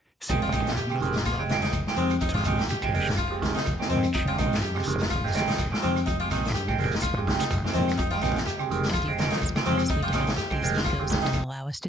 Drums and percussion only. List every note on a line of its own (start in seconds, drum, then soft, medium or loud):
0.29 kick medium
0.29 closed hi-hat medium
0.29 shekere medium
0.52 kick medium
0.52 closed hi-hat soft
0.52 high conga medium
0.52 claves medium
0.52 shekere medium
0.66 snare medium
0.66 closed hi-hat soft
0.66 shekere soft
0.77 closed hi-hat medium
0.77 shekere medium
0.89 high conga medium
0.89 claves medium
0.89 shekere soft
1.00 closed hi-hat soft
1.00 high conga medium
1.00 shekere soft
1.13 snare medium
1.13 closed hi-hat soft
1.13 shekere medium
1.25 kick medium
1.25 snare soft
1.25 closed hi-hat medium
1.25 claves medium
1.25 shekere medium
1.49 snare medium
1.49 closed hi-hat soft
1.49 high conga medium
1.62 snare medium
1.62 closed hi-hat soft
1.62 high conga medium
1.72 kick medium
1.72 closed hi-hat medium
1.72 high conga medium
1.72 claves medium
1.72 shekere medium
1.87 snare medium
1.96 closed hi-hat soft
1.96 shekere soft
2.10 closed hi-hat soft
2.10 claves medium
2.10 shekere medium
2.21 kick medium
2.21 closed hi-hat medium
2.21 shekere medium
2.36 snare soft
2.44 kick medium
2.44 closed hi-hat soft
2.44 high conga medium
2.44 claves medium
2.44 shekere medium
2.57 snare medium
2.57 closed hi-hat soft
2.57 shekere soft
2.69 closed hi-hat medium
2.69 shekere medium
2.82 kick medium
2.82 high conga medium
2.82 claves medium
2.82 shekere soft
2.94 open hi-hat medium
2.94 high conga medium
2.94 shekere soft
3.07 snare medium
3.07 shekere medium
3.17 kick medium
3.17 closed hi-hat medium
3.17 claves medium
3.17 shekere medium
3.42 kick medium
3.42 snare medium
3.42 closed hi-hat soft
3.42 high conga medium
3.56 snare medium
3.56 closed hi-hat soft
3.56 high conga medium
3.66 kick medium
3.66 closed hi-hat medium
3.66 high conga medium
3.66 claves medium
3.66 shekere medium
3.81 snare medium
3.90 closed hi-hat soft
3.90 high conga medium
3.90 shekere soft
4.03 closed hi-hat soft
4.03 claves medium
4.03 shekere medium
4.14 kick medium
4.14 closed hi-hat medium
4.14 shekere medium
4.38 kick medium
4.38 closed hi-hat soft
4.38 high conga medium
4.38 claves medium
4.38 shekere medium
4.52 snare medium
4.52 closed hi-hat soft
4.52 shekere soft
4.62 closed hi-hat medium
4.62 shekere medium
4.75 snare soft
4.75 high conga medium
4.75 claves medium
4.75 shekere soft
4.86 closed hi-hat soft
4.86 high conga medium
4.86 shekere soft
4.99 snare medium
4.99 closed hi-hat soft
4.99 shekere medium
5.10 kick medium
5.10 closed hi-hat medium
5.10 claves medium
5.10 shekere medium
5.26 snare soft
5.35 snare medium
5.35 closed hi-hat soft
5.35 high conga medium
5.48 snare medium
5.48 closed hi-hat medium
5.48 high conga medium
5.58 kick medium
5.58 closed hi-hat medium
5.58 claves medium
5.58 shekere medium
5.74 snare medium
5.83 closed hi-hat soft
5.83 high conga medium
5.83 shekere soft
5.96 closed hi-hat soft
5.96 claves medium
5.96 shekere medium
6.07 kick medium
6.07 closed hi-hat medium
6.07 shekere medium
6.30 kick medium
6.30 snare soft
6.30 closed hi-hat soft
6.30 high conga medium
6.30 claves medium
6.30 shekere medium
6.44 snare medium
6.44 closed hi-hat medium
6.44 shekere soft
6.55 closed hi-hat medium
6.55 shekere medium
6.68 kick medium
6.68 high conga medium
6.68 claves medium
6.68 shekere soft
6.78 open hi-hat medium
6.78 high conga medium
6.78 shekere soft
6.92 snare medium
6.92 shekere medium
7.02 kick medium
7.02 closed hi-hat medium
7.02 claves medium
7.02 shekere medium
7.27 kick medium
7.27 snare medium
7.27 closed hi-hat soft
7.27 high conga medium
7.40 snare medium
7.40 closed hi-hat soft
7.40 high conga medium
7.51 kick medium
7.51 closed hi-hat medium
7.51 high conga medium
7.51 claves medium
7.51 shekere medium
7.66 snare medium
7.74 closed hi-hat soft
7.74 high conga medium
7.74 shekere soft
7.88 snare soft
7.88 closed hi-hat soft
7.88 claves medium
7.88 shekere medium
7.99 kick medium
7.99 closed hi-hat medium
7.99 shekere medium
8.22 kick medium
8.22 snare soft
8.22 closed hi-hat soft
8.22 high conga medium
8.22 claves medium
8.22 shekere medium
8.36 snare medium
8.36 closed hi-hat soft
8.36 shekere soft
8.47 closed hi-hat medium
8.47 shekere medium
8.59 high conga medium
8.59 claves medium
8.59 shekere soft
8.71 closed hi-hat soft
8.71 high conga medium
8.71 shekere soft
8.83 snare medium
8.83 closed hi-hat soft
8.83 shekere medium
8.94 kick medium
8.94 closed hi-hat medium
8.94 claves medium
8.94 shekere medium
9.18 snare medium
9.18 closed hi-hat medium
9.18 high conga medium
9.31 snare medium
9.31 closed hi-hat medium
9.31 high conga medium
9.42 kick medium
9.42 closed hi-hat medium
9.42 claves medium
9.42 shekere medium
9.56 snare medium
9.66 closed hi-hat soft
9.66 high conga medium
9.66 shekere soft
9.78 closed hi-hat soft
9.78 claves medium
9.78 shekere medium
9.89 kick medium
9.89 closed hi-hat medium
9.89 shekere medium
10.12 kick medium
10.12 snare soft
10.12 closed hi-hat soft
10.12 high conga medium
10.12 claves medium
10.12 shekere medium
10.26 snare medium
10.26 closed hi-hat medium
10.26 shekere soft
10.37 snare soft
10.37 closed hi-hat medium
10.37 shekere medium
10.50 kick medium
10.50 claves medium
10.50 shekere soft
10.62 open hi-hat medium
10.62 high conga medium
10.62 shekere soft
10.74 snare medium
10.74 shekere medium
10.85 kick medium
10.85 snare soft
10.85 closed hi-hat medium
10.85 claves medium
10.85 shekere medium
11.10 kick medium
11.10 snare medium
11.10 closed hi-hat soft
11.10 high conga medium
11.22 snare medium
11.22 closed hi-hat soft
11.22 high conga medium
11.33 kick medium
11.33 closed hi-hat medium
11.33 claves medium
11.33 shekere medium